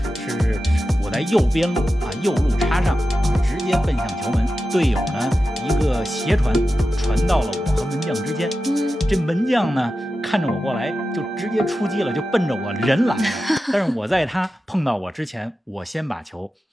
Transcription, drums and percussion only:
0.04 shaker soft
0.15 closed hi-hat medium
0.29 shaker medium
0.40 kick loud
0.40 shaker medium
0.53 shaker soft
0.65 closed hi-hat medium
0.78 shaker medium
0.89 kick loud
0.89 shaker medium
1.03 shaker soft
1.14 closed hi-hat medium
1.14 mid tom medium
1.27 shaker medium
1.38 kick loud
1.38 shaker medium
1.51 shaker soft
1.63 closed hi-hat medium
1.76 mid tom medium
1.76 shaker medium
1.88 kick loud
1.88 shaker medium
2.01 shaker soft
2.12 closed hi-hat medium
2.24 shaker medium
2.36 kick loud
2.36 low bongo medium
2.36 shaker medium
2.50 shaker soft
2.61 closed hi-hat medium
2.74 shaker medium
2.85 kick loud
2.85 shaker medium
2.99 low bongo medium
2.99 shaker soft
3.10 closed hi-hat medium
3.23 mid tom medium
3.23 shaker medium
3.35 kick loud
3.35 shaker medium
3.48 shaker soft
3.60 closed hi-hat medium
3.73 mid tom medium
3.73 shaker medium
3.83 kick loud
3.83 low bongo medium
3.83 shaker medium
3.98 shaker soft
4.09 closed hi-hat medium
4.22 shaker medium
4.33 kick loud
4.33 shaker medium
4.47 shaker soft
4.58 closed hi-hat medium
4.71 shaker medium
4.83 kick loud
4.83 shaker medium
4.96 shaker soft
5.07 closed hi-hat medium
5.07 mid tom medium
5.21 shaker medium
5.32 kick loud
5.32 shaker medium
5.45 shaker soft
5.56 closed hi-hat medium
5.70 mid tom medium
5.70 shaker medium
5.81 kick medium
5.81 shaker medium
5.94 shaker soft
6.05 closed hi-hat medium
6.19 shaker medium
6.29 kick loud
6.29 low bongo medium
6.29 shaker medium
6.43 shaker soft
6.55 closed hi-hat medium
6.68 shaker medium
6.79 kick loud
6.79 shaker medium
6.92 low bongo medium
6.92 shaker soft
7.04 closed hi-hat medium
7.17 mid tom medium
7.17 shaker medium
7.28 shaker medium
7.42 shaker soft
7.53 closed hi-hat medium
7.66 mid tom loud
7.66 shaker medium
7.77 low bongo medium
7.77 shaker medium
7.91 shaker soft
8.02 closed hi-hat medium
8.15 shaker medium
8.27 shaker medium
8.40 shaker soft
8.51 closed hi-hat medium
8.65 closed hi-hat soft
8.65 shaker medium
8.76 shaker medium
8.89 shaker soft
9.00 closed hi-hat medium
9.00 mid tom medium
9.13 shaker medium
13.18 shaker medium
13.30 shaker soft

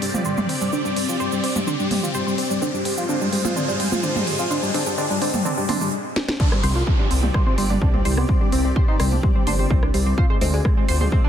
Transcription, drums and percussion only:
0.02 open hi-hat loud
0.14 mid tom medium
0.14 shaker medium
0.25 shaker medium
0.37 mid tom medium
0.37 shaker soft
0.49 open hi-hat medium
0.61 shaker medium
0.73 shaker medium
0.85 shaker soft
0.96 open hi-hat loud
1.09 shaker medium
1.20 shaker medium
1.32 shaker soft
1.44 open hi-hat medium
1.56 mid tom medium
1.56 shaker medium
1.67 shaker medium
1.79 shaker soft
1.91 mid tom medium
1.91 open hi-hat loud
2.04 shaker medium
2.14 shaker medium
2.28 shaker soft
2.38 open hi-hat medium
2.51 shaker medium
2.62 shaker medium
2.75 shaker soft
2.85 open hi-hat loud
2.98 shaker medium
3.09 shaker medium
3.21 shaker soft
3.33 open hi-hat medium
3.45 mid tom medium
3.45 shaker medium
3.57 shaker medium
3.69 shaker soft
3.80 open hi-hat loud
3.92 mid tom medium
3.92 shaker medium
4.03 shaker medium
4.16 mid tom medium
4.16 shaker soft
4.27 open hi-hat medium
4.39 shaker medium
4.51 shaker medium
4.63 shaker soft
4.74 open hi-hat loud
4.86 shaker medium
4.98 shaker medium
5.11 shaker soft
5.22 open hi-hat medium
5.34 mid tom medium
5.34 shaker medium
5.46 shaker medium
5.57 shaker soft
5.69 mid tom loud
5.69 open hi-hat loud
5.81 shaker medium
6.16 snare medium
6.28 snare medium
6.40 kick loud
6.40 crash loud
6.52 cross-stick medium
6.63 open hi-hat loud
6.87 kick loud
7.11 open hi-hat loud
7.23 mid tom loud
7.34 kick loud
7.34 cross-stick soft
7.58 open hi-hat loud
7.70 mid tom medium
7.82 kick loud
7.94 mid tom medium
8.05 open hi-hat loud
8.17 cross-stick soft
8.29 kick loud
8.52 open hi-hat loud
8.76 kick loud
9.00 cross-stick soft
9.00 open hi-hat loud
9.12 mid tom medium
9.23 kick loud
9.47 mid tom medium
9.47 open hi-hat loud
9.70 kick loud
9.83 cross-stick soft
9.94 open hi-hat loud
10.18 kick loud
10.41 open hi-hat loud
10.65 kick loud
10.65 cross-stick soft
10.88 open hi-hat loud
11.01 mid tom medium
11.12 kick loud

